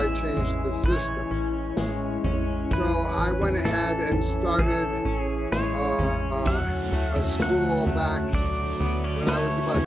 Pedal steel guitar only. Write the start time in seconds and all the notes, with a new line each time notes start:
Already playing: E5
0.86 C#5
2.73 B4
3.65 A4
4.59 A4
5.19 G#4
5.52 C#5
6.47 F#5
7.15 E5
7.42 F#5
8.35 D5
9.29 C#5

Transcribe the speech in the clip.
I changed the system. So I went ahead and started uh, a school back when I was about